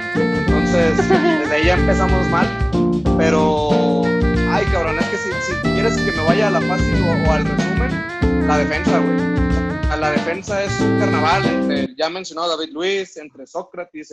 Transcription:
Already playing: F4
0.01 closed hi-hat, shaker
0.14 F3 A#3 D4 A4 A#4, closed hi-hat, low conga, shaker
0.34 D2, closed hi-hat, shaker
0.47 G1 F3 A#3 D4 G4, kick, closed hi-hat, shaker
0.67 closed hi-hat, shaker
0.81 closed hi-hat, low conga, shaker
0.99 A#1 F4, closed hi-hat, shaker
1.13 snare, shaker
1.30 closed hi-hat, shaker
1.44 A4, closed hi-hat, low conga, shaker
1.62 A#1, kick, closed hi-hat, shaker
1.76 C2 F3 A#3 D4 G4 A4, kick, closed hi-hat, shaker
1.95 closed hi-hat, shaker
2.09 C2, kick, closed hi-hat, shaker
2.28 closed hi-hat, high conga, shaker
2.41 A#1, snare, shaker
2.59 kick, closed hi-hat, shaker
2.72 D2 F3 A#3 D4 F4, closed hi-hat, low conga, shaker
2.93 closed hi-hat, shaker
3.05 G1 F3 A#3 D4 G4, kick, closed hi-hat, shaker
3.25 shaker
3.38 closed hi-hat, low conga, shaker
3.57 A1, closed hi-hat, shaker
3.69 F3 A#3 D4 A#4, snare, closed hi-hat, shaker
3.89 shaker
4.03 A#4, closed hi-hat, low conga, shaker
4.20 A#1 G4, kick, closed hi-hat, shaker
4.34 F4, kick, closed hi-hat, shaker
4.54 G4, snare, high conga, shaker
4.67 G1, kick, closed hi-hat, shaker
4.86 A#4, closed hi-hat, high conga, shaker
5.00 snare, closed hi-hat, shaker
5.18 shaker
5.31 C5, closed hi-hat, high conga, low conga, shaker
5.50 F1 D5, closed hi-hat, shaker
5.63 E1 E3 A#3 D4 G4 E5, closed hi-hat, shaker
5.82 closed hi-hat, shaker
5.96 D5, closed hi-hat, low conga, shaker
6.14 G1, closed hi-hat, shaker
6.27 E3 A#3 D4 G4, snare, closed hi-hat, shaker
6.46 closed hi-hat, shaker
6.60 C5, closed hi-hat, low conga, shaker
6.78 G1, kick, closed hi-hat, shaker
6.92 A1 E3 G3 A3 C#4 B4, kick, closed hi-hat, shaker
7.11 A4, high conga, shaker
7.25 A1, kick, closed hi-hat, shaker
7.44 G4, closed hi-hat, high conga, shaker
7.58 F#4, snare, closed hi-hat, shaker
7.76 kick, closed hi-hat, shaker
7.89 E4, closed hi-hat, high conga, low conga, shaker
8.09 F4, closed hi-hat, shaker
8.21 D2 F3 C4 D4 A4, kick, closed hi-hat, shaker
8.41 D#4, shaker
8.54 closed hi-hat, low conga, shaker
8.73 D#2 D4, closed hi-hat, shaker
8.85 F3 C4 D4 A4, snare, closed hi-hat, shaker
9.05 shaker
9.18 D4, closed hi-hat, low conga, shaker
9.36 F2 C4, kick, closed hi-hat, shaker
9.50 kick, closed hi-hat, shaker
9.69 D#4, closed hi-hat, high conga, shaker
9.83 D2, kick, closed hi-hat, shaker
10.02 F4, closed hi-hat, high conga, shaker
10.16 D4, snare, closed hi-hat, shaker
10.34 closed hi-hat, shaker
10.47 closed hi-hat, high conga, low conga, shaker
10.66 A#1 G4, closed hi-hat, shaker
10.79 A1 G3 C4 E4 G4 A4, closed hi-hat, shaker
10.98 closed hi-hat, shaker
11.12 closed hi-hat, low conga, shaker
11.31 C2, closed hi-hat, shaker
11.43 G3 C4 E4 B4, snare, closed hi-hat, shaker
11.52 C5
11.62 closed hi-hat, shaker
11.76 closed hi-hat, low conga, shaker

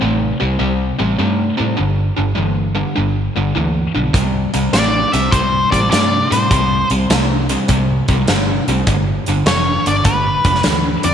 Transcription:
0.01 A1 C3 A3
0.40 C2 C3 G3
0.59 C2 C3 G3
0.99 A1 C3 G3
1.18 G2 C3 A3
1.58 A2 C3 G3
1.77 G1 G2 D3
2.17 G1 G2 D3
2.36 G1 G2 E3
2.75 G2 D3
2.96 G1 G2 D3
3.36 G1 G2 D3
3.55 D2 G2 E3
3.95 B1 G2 D3
4.14 C2 C3 G3, kick, closed hi-hat
4.54 C2 C3 G3, closed hi-hat
4.73 A1 C3 A3 D5, snare, closed hi-hat
5.12 C2 C3 G3 E5, closed hi-hat
5.31 C2 C3 G3 C5, kick, closed hi-hat
5.71 A1 C3 G3 D5, kick, closed hi-hat
5.90 G2 C3 A3 D5, snare, closed hi-hat
6.31 A2 C3 G3 C5, closed hi-hat
6.51 C2 C3 G3, kick, closed hi-hat
6.90 C2 C3 G3, closed hi-hat
7.10 C2 C3 A3, snare, closed hi-hat
7.49 C3 G3, closed hi-hat
7.68 C2 C3 G3, kick, closed hi-hat
8.08 C2 C3 G3, kick, closed hi-hat
8.28 G1 C3 A3, snare, closed hi-hat
8.68 C2 C3 G3, closed hi-hat
8.87 G1 G2 D3, kick, closed hi-hat
9.26 G1 G2 D3, closed hi-hat
9.46 F1 G2 E3 C#5, snare, closed hi-hat
9.86 G1 G2 D3 D5, closed hi-hat
10.05 G1 G2 D3 B4, kick, closed hi-hat
10.45 F1 G2 D3, kick, closed hi-hat
10.55 snare
10.63 D2 G2 E3, snare, closed hi-hat
11.03 F2 G2 D3 D5, closed hi-hat

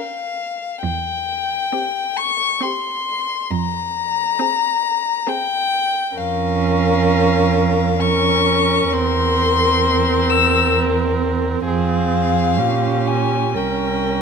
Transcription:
Already playing: C#4 A#4 F5
0.82 E2 G5
1.73 C4 G4
2.16 C#6
2.61 C4 G4 C6
3.51 F2 A#5
4.39 C4 G#4
5.27 C4 G#4 G5
6.15 F2 C#4 A#4 F5
7.99 C#4 A#4 C#6
8.91 E2 C4 A#4 C6
10.30 E6
11.65 F2 C4 G#4 F5
12.57 A#2 C#4 G4
13.07 G#5
13.54 C2 C#4 A#4 G5

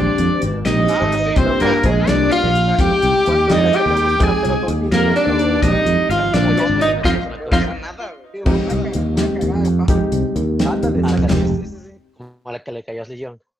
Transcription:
Already playing: D#3 G#3 C4 D4 G4 D5
0.18 F2, closed hi-hat
0.42 G#1, closed hi-hat
0.65 A#1 G#3 C4 D#4 G4 D#5, snare, closed hi-hat
0.88 closed hi-hat
1.02 G#1
1.12 closed hi-hat
1.36 C2 A#3 C4 D4 F4 G4 C5, kick, closed hi-hat
1.60 G2 A#3 A#4, closed hi-hat
1.83 A#1 G#3 G#4, kick, closed hi-hat
2.07 C2 A#3 D4 F4 G4 D5, snare, closed hi-hat
2.31 F4 F5, closed hi-hat
2.44 A#1
2.55 closed hi-hat
2.78 F2 G#3 C4 D#4 G4 G5, kick, closed hi-hat
3.02 C2, closed hi-hat
3.26 D#2, closed hi-hat
3.49 F2 G#3 C4 D#4 G#4 D#5, snare, closed hi-hat
3.73 G4 G5, closed hi-hat
3.86 D#2
3.97 closed hi-hat
4.20 F2 G#3 C4 D#4 G#4 G#5, kick, closed hi-hat
4.44 C2, closed hi-hat
4.68 D#2, closed hi-hat
4.91 F2 G#3 A#3 C4 D#4 G4 A#4, snare, closed hi-hat
5.16 D4 D5, closed hi-hat
5.27 D#2
5.39 closed hi-hat
5.62 A#1 G#3 C4 D#4 G4 D#5, kick, closed hi-hat
5.85 F2, closed hi-hat
6.09 G#1 F4 F5, closed hi-hat
6.34 A#1 D#3 G#3 C4 D4 F4 D5, snare, closed hi-hat
6.57 closed hi-hat
6.69 G#1
6.81 D#4 D#5, closed hi-hat
7.04 F2 C4 D#4 F4 C5 D#5 F5, kick, snare
7.52 F2 C4 D#4 F4 C5 D#5 F5, kick, snare
8.45 F2 G#3 C4 D#4 G4, kick, crash
8.70 C2, closed hi-hat
8.93 D#2, closed hi-hat
9.17 G#3 C4 D#4 G4, snare, closed hi-hat
9.31 muted fretless electric bass stroke
9.41 D#2, closed hi-hat
9.54 F2
9.65 closed hi-hat
9.88 F2 G#3 C4 D#4 G4, kick, closed hi-hat
10.12 C2, closed hi-hat
10.36 D#2, closed hi-hat
10.59 G#3 C4 D#4 G4, snare, closed hi-hat
10.71 muted fretless electric bass stroke
10.83 D#2, closed hi-hat
10.95 F2
11.07 snare
11.17 floor tom
11.29 F1 G#3 C4 D#4 G4, snare, floor tom, crash

